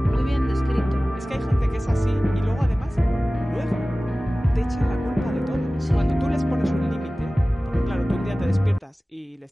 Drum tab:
HH |x-xxx-xxxxxxxxxx|x-xxx-xxxxxxxxxx|xxxxxxxxxxxxxxxx|
TB |x-xxx-xxx-xxx-xx|x-xxx-xxx-xxx-xx|x-xxx-xxx-xxx-xx|
SD |----o-------o---|----o-------o---|-o--o-------o---|
BD |o-------o-o---o-|o-------o-o-----|o-------o-o-----|